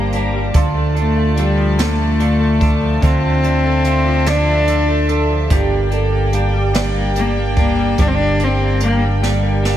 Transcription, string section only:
0, 0, Header, 1, 2, 480
1, 0, Start_track
1, 0, Key_signature, -1, "minor"
1, 0, Tempo, 827586
1, 314, Time_signature, 6, 3, 24, 8
1, 5663, End_track
2, 0, Start_track
2, 0, Title_t, "String section"
2, 0, Program_c, 0, 48
2, 0, Note_on_c, 0, 67, 71
2, 0, Note_on_c, 0, 72, 63
2, 0, Note_on_c, 0, 82, 75
2, 291, Note_off_c, 0, 67, 0
2, 293, Note_off_c, 0, 82, 0
2, 299, Note_off_c, 0, 72, 0
2, 315, Note_on_c, 0, 81, 71
2, 318, Note_on_c, 0, 65, 60
2, 319, Note_on_c, 0, 74, 62
2, 1742, Note_off_c, 0, 74, 0
2, 1766, Note_on_c, 0, 76, 68
2, 3171, Note_off_c, 0, 81, 0
2, 3172, Note_off_c, 0, 65, 0
2, 3185, Note_off_c, 0, 76, 0
2, 3197, Note_on_c, 0, 67, 74
2, 3199, Note_on_c, 0, 74, 67
2, 3201, Note_on_c, 0, 79, 89
2, 5663, Note_off_c, 0, 67, 0
2, 5663, Note_off_c, 0, 74, 0
2, 5663, Note_off_c, 0, 79, 0
2, 5663, End_track
0, 0, End_of_file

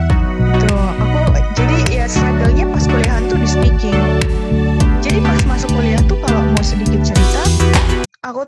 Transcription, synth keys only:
0, 0, Header, 1, 2, 480
1, 0, Start_track
1, 0, Key_signature, 1, "minor"
1, 0, Tempo, 588235
1, 79, Time_signature, 4, 2, 24, 8
1, 6576, End_track
2, 0, Start_track
2, 0, Title_t, "Synth keys"
2, 0, Program_c, 0, 88
2, 77, Note_on_c, 0, 54, 85
2, 78, Note_on_c, 0, 59, 80
2, 80, Note_on_c, 0, 63, 77
2, 81, Note_on_c, 0, 66, 94
2, 326, Note_off_c, 0, 54, 0
2, 326, Note_off_c, 0, 59, 0
2, 327, Note_off_c, 0, 63, 0
2, 328, Note_off_c, 0, 66, 0
2, 436, Note_on_c, 0, 54, 82
2, 437, Note_on_c, 0, 59, 76
2, 439, Note_on_c, 0, 63, 78
2, 441, Note_on_c, 0, 66, 86
2, 1016, Note_off_c, 0, 54, 0
2, 1016, Note_off_c, 0, 59, 0
2, 1017, Note_off_c, 0, 63, 0
2, 1018, Note_off_c, 0, 66, 0
2, 1278, Note_on_c, 0, 54, 88
2, 1280, Note_on_c, 0, 59, 75
2, 1280, Note_on_c, 0, 63, 80
2, 1282, Note_on_c, 0, 69, 91
2, 1748, Note_off_c, 0, 54, 0
2, 1758, Note_on_c, 0, 54, 95
2, 1759, Note_off_c, 0, 59, 0
2, 1759, Note_on_c, 0, 57, 85
2, 1760, Note_off_c, 0, 63, 0
2, 1761, Note_off_c, 0, 69, 0
2, 1761, Note_on_c, 0, 62, 88
2, 1762, Note_on_c, 0, 66, 104
2, 2239, Note_off_c, 0, 54, 0
2, 2239, Note_off_c, 0, 57, 0
2, 2240, Note_off_c, 0, 62, 0
2, 2241, Note_off_c, 0, 66, 0
2, 2358, Note_on_c, 0, 54, 81
2, 2358, Note_on_c, 0, 57, 79
2, 2360, Note_on_c, 0, 62, 78
2, 2362, Note_on_c, 0, 66, 93
2, 2936, Note_off_c, 0, 54, 0
2, 2937, Note_off_c, 0, 57, 0
2, 2938, Note_off_c, 0, 62, 0
2, 2938, Note_off_c, 0, 66, 0
2, 3198, Note_on_c, 0, 54, 82
2, 3199, Note_on_c, 0, 57, 77
2, 3201, Note_on_c, 0, 62, 80
2, 3203, Note_on_c, 0, 69, 97
2, 3694, Note_off_c, 0, 54, 0
2, 3694, Note_off_c, 0, 57, 0
2, 3695, Note_off_c, 0, 62, 0
2, 3696, Note_off_c, 0, 69, 0
2, 3919, Note_on_c, 0, 57, 89
2, 3920, Note_on_c, 0, 59, 78
2, 3921, Note_on_c, 0, 62, 81
2, 3923, Note_on_c, 0, 67, 93
2, 4167, Note_off_c, 0, 57, 0
2, 4167, Note_off_c, 0, 59, 0
2, 4168, Note_off_c, 0, 62, 0
2, 4169, Note_off_c, 0, 67, 0
2, 4280, Note_on_c, 0, 57, 82
2, 4282, Note_on_c, 0, 59, 76
2, 4282, Note_on_c, 0, 62, 80
2, 4284, Note_on_c, 0, 67, 94
2, 4857, Note_off_c, 0, 57, 0
2, 4858, Note_off_c, 0, 59, 0
2, 4859, Note_off_c, 0, 62, 0
2, 4859, Note_off_c, 0, 67, 0
2, 5118, Note_on_c, 0, 57, 87
2, 5120, Note_on_c, 0, 59, 74
2, 5121, Note_on_c, 0, 62, 79
2, 5121, Note_on_c, 0, 81, 71
2, 5123, Note_on_c, 0, 67, 97
2, 5343, Note_off_c, 0, 81, 0
2, 5359, Note_on_c, 0, 79, 77
2, 5471, Note_off_c, 0, 79, 0
2, 5479, Note_on_c, 0, 76, 71
2, 5614, Note_off_c, 0, 57, 0
2, 5615, Note_off_c, 0, 59, 0
2, 5616, Note_off_c, 0, 62, 0
2, 5616, Note_off_c, 0, 67, 0
2, 5814, Note_off_c, 0, 76, 0
2, 5837, Note_on_c, 0, 59, 89
2, 5838, Note_on_c, 0, 64, 81
2, 5839, Note_on_c, 0, 66, 79
2, 5840, Note_on_c, 0, 67, 85
2, 5842, Note_on_c, 0, 71, 95
2, 6086, Note_off_c, 0, 59, 0
2, 6087, Note_off_c, 0, 64, 0
2, 6087, Note_off_c, 0, 66, 0
2, 6087, Note_off_c, 0, 67, 0
2, 6088, Note_off_c, 0, 71, 0
2, 6198, Note_on_c, 0, 59, 85
2, 6199, Note_on_c, 0, 64, 78
2, 6200, Note_on_c, 0, 66, 78
2, 6201, Note_on_c, 0, 67, 78
2, 6203, Note_on_c, 0, 71, 94
2, 6364, Note_off_c, 0, 59, 0
2, 6364, Note_off_c, 0, 64, 0
2, 6365, Note_off_c, 0, 66, 0
2, 6365, Note_off_c, 0, 67, 0
2, 6366, Note_off_c, 0, 71, 0
2, 6438, Note_on_c, 0, 59, 85
2, 6439, Note_on_c, 0, 64, 80
2, 6439, Note_on_c, 0, 66, 78
2, 6441, Note_on_c, 0, 67, 78
2, 6442, Note_on_c, 0, 71, 99
2, 6576, Note_off_c, 0, 59, 0
2, 6576, Note_off_c, 0, 64, 0
2, 6576, Note_off_c, 0, 66, 0
2, 6576, Note_off_c, 0, 67, 0
2, 6576, Note_off_c, 0, 71, 0
2, 6576, End_track
0, 0, End_of_file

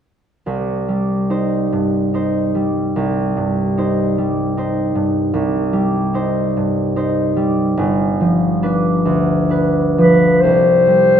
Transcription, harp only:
0, 0, Header, 1, 2, 480
1, 0, Start_track
1, 0, Key_signature, -3, "minor"
1, 0, Tempo, 839161
1, 260, Time_signature, 3, 2, 24, 8
1, 1697, Tempo, 803213
1, 2657, Tempo, 766284
1, 3137, Tempo, 814111
1, 4577, Tempo, 854701
1, 5537, Tempo, 936037
1, 6017, Tempo, 859599
1, 6446, End_track
2, 0, Start_track
2, 0, Title_t, "Harp"
2, 0, Program_c, 0, 46
2, 264, Note_on_c, 0, 36, 36
2, 506, Note_on_c, 0, 55, 26
2, 743, Note_on_c, 0, 63, 28
2, 747, Note_on_c, 0, 72, 31
2, 986, Note_on_c, 0, 43, 30
2, 1216, Note_off_c, 0, 63, 0
2, 1221, Note_off_c, 0, 72, 0
2, 1223, Note_on_c, 0, 63, 28
2, 1228, Note_on_c, 0, 72, 31
2, 1450, Note_off_c, 0, 55, 0
2, 1457, Note_on_c, 0, 55, 31
2, 1686, Note_off_c, 0, 36, 0
2, 1693, Note_on_c, 0, 36, 37
2, 1929, Note_off_c, 0, 43, 0
2, 1937, Note_on_c, 0, 43, 30
2, 2176, Note_off_c, 0, 63, 0
2, 2176, Note_off_c, 0, 72, 0
2, 2181, Note_on_c, 0, 63, 29
2, 2186, Note_on_c, 0, 72, 34
2, 2414, Note_off_c, 0, 55, 0
2, 2422, Note_on_c, 0, 55, 32
2, 2651, Note_off_c, 0, 63, 0
2, 2653, Note_off_c, 0, 72, 0
2, 2656, Note_on_c, 0, 63, 32
2, 2662, Note_on_c, 0, 72, 34
2, 2887, Note_off_c, 0, 43, 0
2, 2894, Note_on_c, 0, 43, 37
2, 3127, Note_off_c, 0, 36, 0
2, 3135, Note_on_c, 0, 36, 42
2, 3155, Note_off_c, 0, 43, 0
2, 3359, Note_off_c, 0, 55, 0
2, 3366, Note_on_c, 0, 55, 36
2, 3604, Note_off_c, 0, 63, 0
2, 3606, Note_off_c, 0, 72, 0
2, 3609, Note_on_c, 0, 63, 30
2, 3615, Note_on_c, 0, 72, 40
2, 3861, Note_on_c, 0, 43, 35
2, 4086, Note_off_c, 0, 63, 0
2, 4090, Note_off_c, 0, 72, 0
2, 4093, Note_on_c, 0, 63, 36
2, 4097, Note_on_c, 0, 72, 41
2, 4324, Note_off_c, 0, 55, 0
2, 4331, Note_on_c, 0, 55, 36
2, 4572, Note_on_c, 0, 31, 46
2, 4594, Note_off_c, 0, 63, 0
2, 4595, Note_off_c, 0, 36, 0
2, 4596, Note_off_c, 0, 72, 0
2, 4598, Note_off_c, 0, 43, 0
2, 4814, Note_on_c, 0, 53, 38
2, 5051, Note_on_c, 0, 62, 37
2, 5054, Note_on_c, 0, 71, 36
2, 5291, Note_on_c, 0, 38, 35
2, 5532, Note_off_c, 0, 62, 0
2, 5538, Note_on_c, 0, 62, 29
2, 5540, Note_off_c, 0, 71, 0
2, 5546, Note_on_c, 0, 71, 37
2, 5783, Note_off_c, 0, 53, 0
2, 5789, Note_on_c, 0, 53, 31
2, 6021, Note_on_c, 0, 36, 37
2, 6034, Note_off_c, 0, 31, 0
2, 6037, Note_off_c, 0, 62, 0
2, 6038, Note_off_c, 0, 38, 0
2, 6041, Note_off_c, 0, 53, 0
2, 6041, Note_off_c, 0, 71, 0
2, 6257, Note_off_c, 0, 55, 0
2, 6264, Note_on_c, 0, 55, 30
2, 6446, Note_off_c, 0, 36, 0
2, 6446, Note_off_c, 0, 55, 0
2, 6446, End_track
0, 0, End_of_file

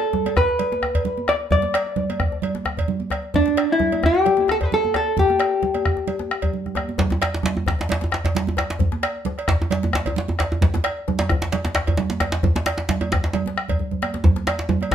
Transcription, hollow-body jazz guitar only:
0, 0, Header, 1, 2, 480
1, 0, Start_track
1, 0, Key_signature, 1, "major"
1, 0, Tempo, 457666
1, 1578, Time_signature, 4, 2, 24, 8
1, 7812, Tempo, 452830
1, 15756, End_track
2, 0, Start_track
2, 0, Title_t, "Hollow-body jazz guitar"
2, 0, Program_c, 0, 26
2, 0, Note_on_c, 0, 69, 73
2, 387, Note_off_c, 0, 69, 0
2, 391, Note_on_c, 0, 71, 85
2, 1348, Note_off_c, 0, 71, 0
2, 1352, Note_on_c, 0, 74, 90
2, 1415, Note_off_c, 0, 74, 0
2, 1594, Note_on_c, 0, 74, 87
2, 2507, Note_off_c, 0, 74, 0
2, 3520, Note_on_c, 0, 62, 82
2, 3854, Note_off_c, 0, 62, 0
2, 3905, Note_on_c, 0, 64, 74
2, 4250, Note_off_c, 0, 64, 0
2, 4256, Note_on_c, 0, 67, 87
2, 4731, Note_off_c, 0, 67, 0
2, 4735, Note_on_c, 0, 69, 101
2, 4785, Note_off_c, 0, 69, 0
2, 4859, Note_on_c, 0, 71, 91
2, 4957, Note_off_c, 0, 71, 0
2, 4969, Note_on_c, 0, 69, 95
2, 5191, Note_off_c, 0, 69, 0
2, 5204, Note_on_c, 0, 69, 86
2, 5416, Note_off_c, 0, 69, 0
2, 5445, Note_on_c, 0, 67, 87
2, 6827, Note_off_c, 0, 67, 0
2, 15756, End_track
0, 0, End_of_file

